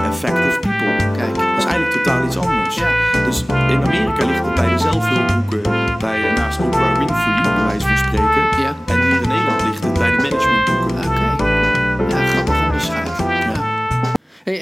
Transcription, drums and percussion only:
0.27 hi-hat pedal, ride
0.63 ride
1.00 hi-hat pedal, ride
1.35 ride
1.71 ride
1.94 ride
2.07 hi-hat pedal, ride
2.30 snare
2.43 hi-hat pedal, ride
2.65 ride
2.78 ride
3.14 snare, hi-hat pedal, ride
3.36 kick
3.50 ride
3.85 ride
4.08 kick
4.21 hi-hat pedal, ride
4.56 hi-hat pedal, ride
4.80 snare, ride
4.93 ride
5.16 ride
5.29 hi-hat pedal, ride
5.51 ride
5.65 ride
5.87 kick, ride
6.00 ride
6.37 hi-hat pedal, ride
6.73 hi-hat pedal, ride
6.95 ride
7.08 ride
7.44 hi-hat pedal, ride
7.56 snare
7.68 snare
7.80 hi-hat pedal, ride
8.04 ride
8.17 ride
8.53 hi-hat pedal, ride
8.88 hi-hat pedal, ride
9.00 snare
9.11 snare, ride
9.24 ride
9.36 snare
9.49 snare
9.59 hi-hat pedal, ride
9.82 ride
9.95 hi-hat pedal, ride
10.18 snare
10.31 ride
10.67 hi-hat pedal, ride
10.89 ride
11.03 hi-hat pedal, ride
11.39 ride
11.62 snare
11.75 ride
12.11 hi-hat pedal, ride
12.34 snare
12.47 snare, ride
12.70 kick
12.83 hi-hat pedal, ride
13.06 snare, ride
13.19 hi-hat pedal, ride
13.42 ride
13.55 ride
13.90 hi-hat pedal
14.03 snare

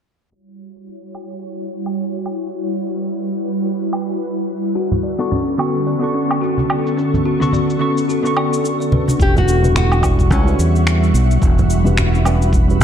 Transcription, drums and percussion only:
0.32 cabasa
0.48 cabasa
0.76 cabasa
0.87 cabasa
1.03 cabasa
1.15 low woodblock
1.31 cabasa
1.43 cabasa
1.59 cabasa
1.86 cabasa, low woodblock
1.99 cabasa
2.15 cabasa
2.26 low woodblock
2.42 cabasa
2.54 cabasa
2.70 cabasa
2.98 cabasa
3.10 cabasa
3.26 cabasa
3.54 cabasa
3.66 cabasa
3.82 cabasa
3.93 low woodblock
4.10 cabasa
4.21 cabasa
4.37 cabasa
4.65 cabasa
4.76 cabasa
4.92 low conga, cabasa
5.20 cabasa
5.32 low conga, cabasa
5.48 cabasa
5.59 low woodblock
5.76 cabasa
5.87 cabasa
6.04 cabasa
6.31 cabasa, low woodblock
6.43 cabasa
6.58 high conga, cabasa
6.70 low woodblock
6.87 cabasa
6.99 cabasa
7.14 low conga, cabasa
7.42 high conga, cabasa
7.52 low conga, cabasa
7.70 cabasa
7.98 cabasa
8.10 cabasa
8.26 cabasa
8.37 low woodblock
8.53 cabasa
8.65 cabasa
8.82 cabasa
8.92 high conga, low conga
9.08 high conga, cabasa
9.20 kick, cabasa
9.36 low conga, cabasa
9.48 cabasa
9.64 high conga, cabasa
9.76 finger snap, low conga, cabasa
9.92 cabasa, low woodblock
10.03 kick, cabasa, low woodblock
10.19 kick, cabasa
10.31 kick, cabasa
10.48 cabasa
10.59 cabasa
10.76 cabasa
10.87 finger snap, cabasa
11.03 cabasa
11.15 cabasa
11.31 cabasa
11.42 kick, cabasa
11.59 low conga, cabasa
11.70 cabasa
11.85 high conga, cabasa
11.97 finger snap, low conga, cabasa
12.14 cabasa
12.25 cabasa, low woodblock
12.42 cabasa
12.53 kick, cabasa
12.70 cabasa

